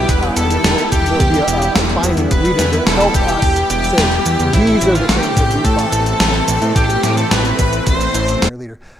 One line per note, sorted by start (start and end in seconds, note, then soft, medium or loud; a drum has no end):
0.00 4.49 G3 medium
0.00 4.49 B3 medium
0.00 4.49 E4 medium
0.09 0.30 E1 loud
0.09 0.21 B4 loud
0.09 0.16 B4 loud
0.09 kick loud
0.09 closed hi-hat loud
0.09 cabasa soft
0.23 closed hi-hat soft
0.36 0.58 E1 loud
0.36 0.88 A4 loud
0.36 closed hi-hat medium
0.36 cabasa medium
0.50 closed hi-hat soft
0.50 cabasa soft
0.64 0.75 E1 medium
0.64 snare loud
0.64 closed hi-hat loud
0.64 cabasa soft
0.78 closed hi-hat soft
0.78 cabasa soft
0.92 1.14 E1 medium
0.92 1.71 G4 medium
0.92 1.72 G4 medium
0.92 kick loud
0.92 closed hi-hat medium
0.92 cabasa medium
1.06 closed hi-hat soft
1.06 cabasa soft
1.20 1.42 E2 medium
1.20 kick loud
1.20 closed hi-hat medium
1.20 cabasa soft
1.34 closed hi-hat soft
1.34 cabasa soft
1.48 1.69 E1 loud
1.48 closed hi-hat medium
1.48 cabasa medium
1.62 closed hi-hat soft
1.62 cabasa soft
1.75 1.97 E1 loud
1.75 snare loud
1.75 closed hi-hat medium
1.75 cabasa soft
1.90 closed hi-hat soft
2.03 2.14 E1 medium
2.03 closed hi-hat soft
2.03 cabasa medium
2.17 2.28 E2 medium
2.17 closed hi-hat soft
2.17 cabasa soft
2.31 2.53 E1 medium
2.31 2.83 B4 loud
2.31 kick loud
2.31 closed hi-hat loud
2.31 cabasa soft
2.45 closed hi-hat soft
2.45 cabasa soft
2.59 2.81 E2 medium
2.59 snare medium
2.59 closed hi-hat medium
2.59 cabasa medium
2.73 closed hi-hat soft
2.73 cabasa soft
2.87 3.08 E1 loud
2.87 3.15 A4 medium
2.87 3.16 A4 loud
2.87 snare loud
2.87 closed hi-hat medium
2.87 cabasa soft
3.01 closed hi-hat soft
3.01 cabasa soft
3.14 3.36 E1 medium
3.14 3.66 G4 loud
3.14 kick loud
3.14 closed hi-hat medium
3.14 cabasa medium
3.28 closed hi-hat soft
3.28 cabasa soft
3.42 3.64 E1 medium
3.42 kick loud
3.42 closed hi-hat medium
3.42 cabasa soft
3.56 closed hi-hat soft
3.56 cabasa soft
3.70 3.92 E1 loud
3.70 4.53 G4 medium
3.70 4.56 G4 loud
3.70 closed hi-hat medium
3.70 cabasa medium
3.84 closed hi-hat soft
3.84 cabasa soft
3.98 4.19 E1 medium
3.98 snare loud
3.98 closed hi-hat medium
3.98 cabasa soft
4.12 closed hi-hat soft
4.26 4.37 E2 loud
4.26 closed hi-hat soft
4.26 cabasa medium
4.40 4.50 E2 medium
4.40 closed hi-hat soft
4.40 cabasa soft
4.53 4.75 A1 loud
4.53 8.50 E3 medium
4.53 8.50 A3 medium
4.53 8.50 C4 medium
4.53 4.96 E4 loud
4.53 4.95 E4 medium
4.53 kick loud
4.53 closed hi-hat medium
4.53 cabasa soft
4.67 closed hi-hat soft
4.81 5.03 A1 loud
4.81 closed hi-hat medium
4.81 cabasa medium
4.95 5.09 F4 medium
4.95 closed hi-hat soft
4.95 cabasa soft
5.09 5.20 A1 medium
5.09 5.66 G4 loud
5.09 5.64 G4 medium
5.09 snare loud
5.09 closed hi-hat medium
5.09 cabasa soft
5.23 closed hi-hat soft
5.23 cabasa soft
5.37 5.58 A1 medium
5.37 kick loud
5.37 closed hi-hat medium
5.37 cabasa medium
5.51 closed hi-hat soft
5.51 cabasa soft
5.65 5.86 A2 medium
5.65 5.91 A4 loud
5.65 kick loud
5.65 closed hi-hat medium
5.65 cabasa soft
5.79 closed hi-hat soft
5.79 cabasa soft
5.92 6.14 A1 loud
5.92 6.76 A4 loud
5.92 6.78 A4 loud
5.92 closed hi-hat medium
5.92 cabasa medium
6.06 closed hi-hat soft
6.06 cabasa soft
6.20 6.42 A1 loud
6.20 snare loud
6.20 closed hi-hat medium
6.20 cabasa soft
6.34 closed hi-hat soft
6.48 6.59 A1 medium
6.48 closed hi-hat soft
6.48 cabasa medium
6.62 6.73 A2 medium
6.62 closed hi-hat soft
6.62 cabasa soft
6.76 6.97 A1 medium
6.76 7.15 G4 loud
6.76 kick loud
6.76 closed hi-hat medium
6.76 cabasa soft
6.90 closed hi-hat soft
6.90 cabasa soft
7.03 7.25 A2 medium
7.03 snare medium
7.03 closed hi-hat medium
7.03 cabasa medium
7.17 7.32 A4 loud
7.17 closed hi-hat soft
7.17 cabasa soft
7.31 7.53 A1 loud
7.31 7.83 B4 loud
7.31 snare loud
7.31 closed hi-hat medium
7.31 cabasa soft
7.45 closed hi-hat soft
7.45 cabasa soft
7.59 7.81 A1 medium
7.59 kick loud
7.59 closed hi-hat medium
7.59 cabasa medium
7.73 closed hi-hat soft
7.73 cabasa soft
7.87 8.08 A1 medium
7.87 8.50 C5 loud
7.87 kick loud
7.87 closed hi-hat medium
7.87 cabasa soft
8.01 closed hi-hat soft
8.01 cabasa soft
8.14 8.36 A1 loud
8.14 closed hi-hat medium
8.14 cabasa medium
8.28 closed hi-hat soft
8.28 cabasa soft
8.42 8.50 E1 loud
8.42 snare loud
8.42 closed hi-hat medium
8.42 cabasa soft